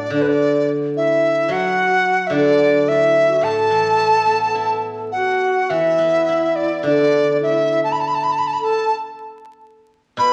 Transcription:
0, 0, Header, 1, 4, 480
1, 0, Start_track
1, 0, Tempo, 551471
1, 1071, Time_signature, 4, 2, 24, 8
1, 3471, Tempo, 573614
1, 5871, Tempo, 554017
1, 8875, End_track
2, 0, Start_track
2, 0, Title_t, "Dizi"
2, 0, Program_c, 0, 73
2, 0, Note_on_c, 0, 74, 72
2, 117, Note_off_c, 0, 74, 0
2, 127, Note_on_c, 0, 74, 70
2, 190, Note_on_c, 0, 71, 56
2, 203, Note_off_c, 0, 74, 0
2, 249, Note_on_c, 0, 74, 76
2, 262, Note_off_c, 0, 71, 0
2, 614, Note_off_c, 0, 74, 0
2, 843, Note_on_c, 0, 76, 81
2, 1323, Note_on_c, 0, 78, 94
2, 1336, Note_off_c, 0, 76, 0
2, 1976, Note_on_c, 0, 76, 61
2, 1989, Note_off_c, 0, 78, 0
2, 2028, Note_on_c, 0, 74, 92
2, 2041, Note_off_c, 0, 76, 0
2, 2510, Note_on_c, 0, 76, 95
2, 2523, Note_off_c, 0, 74, 0
2, 2993, Note_on_c, 0, 81, 102
2, 3006, Note_off_c, 0, 76, 0
2, 4171, Note_off_c, 0, 81, 0
2, 4418, Note_on_c, 0, 78, 74
2, 4905, Note_on_c, 0, 76, 89
2, 4918, Note_off_c, 0, 78, 0
2, 5620, Note_on_c, 0, 74, 76
2, 5632, Note_off_c, 0, 76, 0
2, 5863, Note_off_c, 0, 74, 0
2, 5878, Note_on_c, 0, 74, 88
2, 6322, Note_off_c, 0, 74, 0
2, 6368, Note_on_c, 0, 76, 85
2, 6697, Note_off_c, 0, 76, 0
2, 6723, Note_on_c, 0, 81, 89
2, 6795, Note_on_c, 0, 83, 84
2, 6808, Note_off_c, 0, 81, 0
2, 6865, Note_on_c, 0, 81, 75
2, 6878, Note_off_c, 0, 83, 0
2, 6928, Note_on_c, 0, 83, 80
2, 6941, Note_off_c, 0, 81, 0
2, 6991, Note_on_c, 0, 81, 81
2, 7004, Note_off_c, 0, 83, 0
2, 7065, Note_on_c, 0, 83, 77
2, 7078, Note_off_c, 0, 81, 0
2, 7139, Note_on_c, 0, 81, 78
2, 7152, Note_off_c, 0, 83, 0
2, 7196, Note_on_c, 0, 83, 80
2, 7209, Note_off_c, 0, 81, 0
2, 7271, Note_on_c, 0, 81, 83
2, 7284, Note_off_c, 0, 83, 0
2, 7325, Note_on_c, 0, 83, 74
2, 7338, Note_off_c, 0, 81, 0
2, 7416, Note_on_c, 0, 81, 90
2, 7429, Note_off_c, 0, 83, 0
2, 7683, Note_off_c, 0, 81, 0
2, 8759, Note_on_c, 0, 83, 104
2, 8875, Note_off_c, 0, 83, 0
2, 8875, End_track
3, 0, Start_track
3, 0, Title_t, "Xiao"
3, 0, Program_c, 1, 77
3, 0, Note_on_c, 1, 62, 75
3, 100, Note_off_c, 1, 62, 0
3, 105, Note_on_c, 1, 62, 69
3, 218, Note_off_c, 1, 62, 0
3, 228, Note_on_c, 1, 62, 61
3, 578, Note_off_c, 1, 62, 0
3, 836, Note_on_c, 1, 64, 64
3, 1279, Note_off_c, 1, 64, 0
3, 1299, Note_on_c, 1, 66, 74
3, 2045, Note_on_c, 1, 62, 72
3, 2058, Note_off_c, 1, 66, 0
3, 2521, Note_on_c, 1, 64, 67
3, 2534, Note_off_c, 1, 62, 0
3, 2868, Note_on_c, 1, 66, 75
3, 2882, Note_off_c, 1, 64, 0
3, 3002, Note_on_c, 1, 69, 86
3, 3015, Note_off_c, 1, 66, 0
3, 4435, Note_off_c, 1, 69, 0
3, 4442, Note_on_c, 1, 66, 72
3, 4873, Note_off_c, 1, 66, 0
3, 4873, Note_on_c, 1, 66, 54
3, 4934, Note_on_c, 1, 64, 85
3, 4946, Note_off_c, 1, 66, 0
3, 5873, Note_on_c, 1, 62, 74
3, 5886, Note_off_c, 1, 64, 0
3, 6354, Note_on_c, 1, 64, 63
3, 6367, Note_off_c, 1, 62, 0
3, 6714, Note_off_c, 1, 64, 0
3, 7385, Note_on_c, 1, 69, 94
3, 7648, Note_off_c, 1, 69, 0
3, 8761, Note_on_c, 1, 71, 91
3, 8875, Note_off_c, 1, 71, 0
3, 8875, End_track
4, 0, Start_track
4, 0, Title_t, "Guzheng"
4, 0, Program_c, 2, 107
4, 0, Note_on_c, 2, 45, 56
4, 91, Note_on_c, 2, 50, 62
4, 109, Note_off_c, 2, 45, 0
4, 1292, Note_on_c, 2, 54, 58
4, 1300, Note_off_c, 2, 50, 0
4, 2000, Note_on_c, 2, 50, 65
4, 2744, Note_off_c, 2, 54, 0
4, 2971, Note_on_c, 2, 45, 51
4, 2976, Note_off_c, 2, 50, 0
4, 3223, Note_on_c, 2, 52, 44
4, 3455, Note_on_c, 2, 57, 39
4, 3700, Note_on_c, 2, 59, 37
4, 3940, Note_on_c, 2, 64, 45
4, 4181, Note_off_c, 2, 52, 0
4, 4420, Note_off_c, 2, 45, 0
4, 4422, Note_off_c, 2, 57, 0
4, 4672, Note_off_c, 2, 59, 0
4, 4903, Note_on_c, 2, 52, 53
4, 4914, Note_off_c, 2, 64, 0
4, 5142, Note_on_c, 2, 59, 38
4, 5394, Note_on_c, 2, 64, 44
4, 5850, Note_on_c, 2, 50, 57
4, 6105, Note_off_c, 2, 59, 0
4, 6346, Note_off_c, 2, 52, 0
4, 6351, Note_off_c, 2, 64, 0
4, 7302, Note_off_c, 2, 50, 0
4, 8743, Note_on_c, 2, 47, 61
4, 8875, Note_off_c, 2, 47, 0
4, 8875, End_track
0, 0, End_of_file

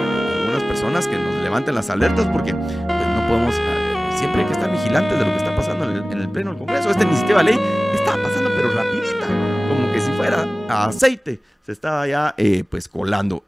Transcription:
0, 0, Header, 1, 3, 480
1, 0, Start_track
1, 0, Tempo, 500000
1, 10548, End_track
2, 0, Start_track
2, 0, Title_t, "Alto saxophone"
2, 0, Program_c, 0, 65
2, 0, Note_on_c, 0, 70, 107
2, 549, Note_on_c, 0, 68, 90
2, 563, Note_off_c, 0, 70, 0
2, 1939, Note_off_c, 0, 68, 0
2, 2777, Note_on_c, 0, 65, 108
2, 3335, Note_on_c, 0, 68, 112
2, 3349, Note_off_c, 0, 65, 0
2, 3788, Note_on_c, 0, 66, 102
2, 3803, Note_off_c, 0, 68, 0
2, 4338, Note_off_c, 0, 66, 0
2, 4343, Note_on_c, 0, 65, 81
2, 4452, Note_on_c, 0, 63, 100
2, 4466, Note_off_c, 0, 65, 0
2, 6127, Note_off_c, 0, 63, 0
2, 6416, Note_on_c, 0, 65, 91
2, 6698, Note_on_c, 0, 66, 109
2, 6713, Note_off_c, 0, 65, 0
2, 7258, Note_on_c, 0, 73, 115
2, 7273, Note_off_c, 0, 66, 0
2, 7821, Note_on_c, 0, 71, 112
2, 7835, Note_off_c, 0, 73, 0
2, 8662, Note_on_c, 0, 70, 97
2, 8676, Note_off_c, 0, 71, 0
2, 8833, Note_on_c, 0, 68, 89
2, 8848, Note_off_c, 0, 70, 0
2, 10548, Note_off_c, 0, 68, 0
2, 10548, End_track
3, 0, Start_track
3, 0, Title_t, "Synth keys"
3, 0, Program_c, 1, 88
3, 0, Control_c, 1, 64, 127
3, 0, Note_on_c, 1, 49, 61
3, 0, Note_on_c, 1, 56, 56
3, 0, Note_on_c, 1, 59, 59
3, 0, Note_on_c, 1, 63, 57
3, 0, Note_on_c, 1, 65, 74
3, 1887, Note_off_c, 1, 49, 0
3, 1889, Note_off_c, 1, 56, 0
3, 1892, Note_off_c, 1, 59, 0
3, 1895, Note_off_c, 1, 63, 0
3, 1897, Note_off_c, 1, 65, 0
3, 1922, Note_on_c, 1, 39, 83
3, 1928, Note_on_c, 1, 54, 72
3, 1933, Note_on_c, 1, 58, 77
3, 1938, Note_on_c, 1, 61, 76
3, 1944, Control_c, 1, 64, 0
3, 1946, Note_on_c, 1, 77, 89
3, 2089, Control_c, 1, 64, 127
3, 4125, Note_off_c, 1, 39, 0
3, 4128, Note_off_c, 1, 54, 0
3, 4130, Note_off_c, 1, 58, 0
3, 4133, Note_off_c, 1, 61, 0
3, 4137, Note_off_c, 1, 77, 0
3, 4160, Note_on_c, 1, 44, 67
3, 4166, Note_on_c, 1, 54, 61
3, 4172, Note_on_c, 1, 58, 61
3, 4177, Note_on_c, 1, 59, 60
3, 4182, Control_c, 1, 64, 0
3, 4184, Note_on_c, 1, 63, 73
3, 4370, Control_c, 1, 64, 127
3, 6363, Note_off_c, 1, 44, 0
3, 6366, Note_off_c, 1, 54, 0
3, 6368, Note_off_c, 1, 58, 0
3, 6371, Note_off_c, 1, 59, 0
3, 6374, Note_off_c, 1, 63, 0
3, 6674, Note_on_c, 1, 44, 62
3, 6680, Note_on_c, 1, 54, 58
3, 6686, Note_on_c, 1, 56, 58
3, 6691, Note_on_c, 1, 59, 60
3, 6697, Note_on_c, 1, 63, 74
3, 6698, Control_c, 1, 64, 0
3, 6838, Control_c, 1, 64, 127
3, 8878, Note_off_c, 1, 44, 0
3, 8881, Note_off_c, 1, 54, 0
3, 8884, Note_off_c, 1, 56, 0
3, 8886, Note_off_c, 1, 59, 0
3, 8889, Note_off_c, 1, 63, 0
3, 8913, Note_on_c, 1, 44, 65
3, 8918, Note_on_c, 1, 54, 61
3, 8923, Note_on_c, 1, 58, 60
3, 8928, Note_on_c, 1, 59, 58
3, 8935, Note_on_c, 1, 63, 71
3, 10548, Note_off_c, 1, 44, 0
3, 10548, Note_off_c, 1, 54, 0
3, 10548, Note_off_c, 1, 58, 0
3, 10548, Note_off_c, 1, 59, 0
3, 10548, Note_off_c, 1, 63, 0
3, 10548, End_track
0, 0, End_of_file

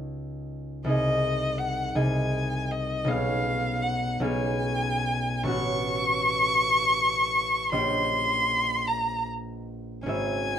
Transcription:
0, 0, Header, 1, 3, 480
1, 0, Start_track
1, 0, Tempo, 744417
1, 562, Time_signature, 6, 3, 24, 8
1, 2477, Tempo, 785340
1, 2957, Tempo, 845070
1, 3437, Tempo, 756620
1, 5357, Tempo, 786370
1, 6631, End_track
2, 0, Start_track
2, 0, Title_t, "Violin"
2, 0, Program_c, 0, 40
2, 554, Note_on_c, 0, 75, 62
2, 1017, Note_on_c, 0, 78, 58
2, 1026, Note_off_c, 0, 75, 0
2, 1265, Note_on_c, 0, 80, 50
2, 1274, Note_off_c, 0, 78, 0
2, 1747, Note_on_c, 0, 75, 57
2, 1756, Note_off_c, 0, 80, 0
2, 1986, Note_on_c, 0, 77, 71
2, 1996, Note_off_c, 0, 75, 0
2, 2468, Note_on_c, 0, 78, 61
2, 2477, Note_off_c, 0, 77, 0
2, 2704, Note_on_c, 0, 80, 59
2, 2713, Note_off_c, 0, 78, 0
2, 3429, Note_off_c, 0, 80, 0
2, 3432, Note_on_c, 0, 85, 87
2, 4842, Note_off_c, 0, 85, 0
2, 4864, Note_on_c, 0, 84, 84
2, 5585, Note_on_c, 0, 82, 64
2, 5594, Note_off_c, 0, 84, 0
2, 5826, Note_off_c, 0, 82, 0
2, 6306, Note_on_c, 0, 80, 74
2, 6631, Note_off_c, 0, 80, 0
2, 6631, End_track
3, 0, Start_track
3, 0, Title_t, "Harp"
3, 0, Program_c, 1, 46
3, 0, Note_on_c, 1, 37, 33
3, 0, Note_on_c, 1, 63, 33
3, 0, Note_on_c, 1, 67, 31
3, 0, Note_on_c, 1, 73, 30
3, 0, Note_on_c, 1, 75, 31
3, 133, Note_off_c, 1, 73, 0
3, 544, Note_on_c, 1, 36, 40
3, 555, Note_off_c, 1, 75, 0
3, 556, Note_off_c, 1, 63, 0
3, 558, Note_on_c, 1, 63, 32
3, 570, Note_on_c, 1, 68, 34
3, 581, Note_off_c, 1, 37, 0
3, 581, Note_off_c, 1, 67, 0
3, 581, Note_on_c, 1, 75, 34
3, 1251, Note_off_c, 1, 36, 0
3, 1251, Note_off_c, 1, 63, 0
3, 1253, Note_off_c, 1, 75, 0
3, 1254, Note_off_c, 1, 68, 0
3, 1257, Note_on_c, 1, 36, 39
3, 1259, Note_on_c, 1, 63, 33
3, 1260, Note_on_c, 1, 68, 34
3, 1263, Note_on_c, 1, 75, 33
3, 1963, Note_on_c, 1, 35, 43
3, 1975, Note_off_c, 1, 68, 0
3, 1975, Note_on_c, 1, 61, 33
3, 1989, Note_on_c, 1, 68, 37
3, 2003, Note_on_c, 1, 77, 37
3, 2005, Note_off_c, 1, 36, 0
3, 2005, Note_off_c, 1, 63, 0
3, 2006, Note_off_c, 1, 75, 0
3, 2692, Note_off_c, 1, 35, 0
3, 2695, Note_on_c, 1, 35, 42
3, 2696, Note_off_c, 1, 61, 0
3, 2698, Note_off_c, 1, 68, 0
3, 2700, Note_off_c, 1, 77, 0
3, 2704, Note_on_c, 1, 61, 37
3, 2707, Note_on_c, 1, 77, 34
3, 2716, Note_on_c, 1, 68, 35
3, 3416, Note_on_c, 1, 33, 44
3, 3424, Note_off_c, 1, 61, 0
3, 3431, Note_on_c, 1, 61, 40
3, 3435, Note_on_c, 1, 66, 36
3, 3449, Note_on_c, 1, 78, 38
3, 3454, Note_off_c, 1, 35, 0
3, 3454, Note_off_c, 1, 68, 0
3, 3454, Note_off_c, 1, 77, 0
3, 4859, Note_off_c, 1, 61, 0
3, 4863, Note_on_c, 1, 34, 41
3, 4865, Note_on_c, 1, 61, 38
3, 4867, Note_on_c, 1, 75, 37
3, 4870, Note_on_c, 1, 67, 40
3, 4887, Note_off_c, 1, 33, 0
3, 4887, Note_off_c, 1, 78, 0
3, 4889, Note_off_c, 1, 66, 0
3, 6289, Note_off_c, 1, 61, 0
3, 6291, Note_on_c, 1, 61, 34
3, 6308, Note_on_c, 1, 68, 33
3, 6312, Note_on_c, 1, 32, 39
3, 6326, Note_off_c, 1, 34, 0
3, 6327, Note_off_c, 1, 75, 0
3, 6327, Note_on_c, 1, 76, 34
3, 6329, Note_off_c, 1, 67, 0
3, 6631, Note_off_c, 1, 32, 0
3, 6631, Note_off_c, 1, 61, 0
3, 6631, Note_off_c, 1, 68, 0
3, 6631, Note_off_c, 1, 76, 0
3, 6631, End_track
0, 0, End_of_file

